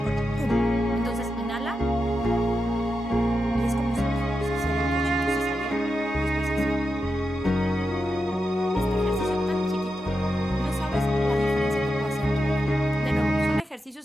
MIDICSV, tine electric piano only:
0, 0, Header, 1, 2, 480
1, 0, Start_track
1, 0, Key_signature, -5, "major"
1, 0, Tempo, 869565
1, 271, Time_signature, 4, 2, 24, 8
1, 7508, End_track
2, 0, Start_track
2, 0, Title_t, "Tine electric piano"
2, 0, Program_c, 0, 4
2, 0, Control_c, 0, 64, 127
2, 0, Note_on_c, 0, 49, 58
2, 0, Note_on_c, 0, 56, 55
2, 31, Note_off_c, 0, 56, 0
2, 31, Note_on_c, 0, 56, 53
2, 257, Note_off_c, 0, 49, 0
2, 264, Note_off_c, 0, 56, 0
2, 274, Note_on_c, 0, 58, 62
2, 278, Control_c, 0, 64, 0
2, 367, Control_c, 0, 64, 127
2, 504, Note_off_c, 0, 58, 0
2, 510, Note_on_c, 0, 58, 54
2, 750, Note_off_c, 0, 58, 0
2, 757, Note_on_c, 0, 58, 54
2, 987, Note_off_c, 0, 58, 0
2, 993, Note_on_c, 0, 58, 53
2, 1228, Note_off_c, 0, 58, 0
2, 1235, Note_on_c, 0, 58, 58
2, 1465, Note_off_c, 0, 58, 0
2, 1472, Note_on_c, 0, 58, 53
2, 1709, Note_off_c, 0, 58, 0
2, 1716, Note_on_c, 0, 58, 55
2, 1949, Note_off_c, 0, 58, 0
2, 1956, Note_on_c, 0, 58, 49
2, 2186, Note_off_c, 0, 58, 0
2, 2193, Note_on_c, 0, 61, 59
2, 2198, Control_c, 0, 64, 0
2, 2284, Control_c, 0, 64, 127
2, 2435, Note_on_c, 0, 68, 52
2, 2669, Note_off_c, 0, 61, 0
2, 2675, Note_on_c, 0, 61, 56
2, 2906, Note_off_c, 0, 68, 0
2, 2913, Note_on_c, 0, 68, 53
2, 3148, Note_off_c, 0, 61, 0
2, 3155, Note_on_c, 0, 61, 56
2, 3385, Note_off_c, 0, 68, 0
2, 3392, Note_on_c, 0, 68, 57
2, 3629, Note_off_c, 0, 61, 0
2, 3635, Note_on_c, 0, 61, 59
2, 3870, Note_off_c, 0, 68, 0
2, 3876, Note_on_c, 0, 68, 54
2, 4099, Note_off_c, 0, 61, 0
2, 4107, Note_off_c, 0, 68, 0
2, 4117, Control_c, 0, 64, 0
2, 4118, Note_on_c, 0, 54, 60
2, 4205, Control_c, 0, 64, 127
2, 4351, Note_off_c, 0, 54, 0
2, 4357, Note_on_c, 0, 54, 54
2, 4592, Note_off_c, 0, 54, 0
2, 4599, Note_on_c, 0, 54, 58
2, 4829, Note_off_c, 0, 54, 0
2, 4836, Note_on_c, 0, 54, 56
2, 5067, Note_off_c, 0, 54, 0
2, 5074, Note_on_c, 0, 54, 56
2, 5311, Note_off_c, 0, 54, 0
2, 5317, Note_on_c, 0, 54, 56
2, 5549, Note_off_c, 0, 54, 0
2, 5556, Note_on_c, 0, 54, 61
2, 5794, Note_off_c, 0, 54, 0
2, 5800, Note_on_c, 0, 54, 53
2, 6029, Note_off_c, 0, 54, 0
2, 6039, Control_c, 0, 64, 0
2, 6043, Note_on_c, 0, 49, 70
2, 6150, Control_c, 0, 64, 127
2, 6280, Note_on_c, 0, 56, 57
2, 6512, Note_off_c, 0, 49, 0
2, 6519, Note_on_c, 0, 49, 59
2, 6754, Note_off_c, 0, 56, 0
2, 6760, Note_on_c, 0, 56, 58
2, 6994, Note_off_c, 0, 49, 0
2, 7001, Note_on_c, 0, 49, 60
2, 7238, Note_off_c, 0, 56, 0
2, 7245, Note_on_c, 0, 56, 60
2, 7475, Note_off_c, 0, 49, 0
2, 7482, Note_on_c, 0, 49, 59
2, 7508, Note_off_c, 0, 49, 0
2, 7508, Note_off_c, 0, 56, 0
2, 7508, End_track
0, 0, End_of_file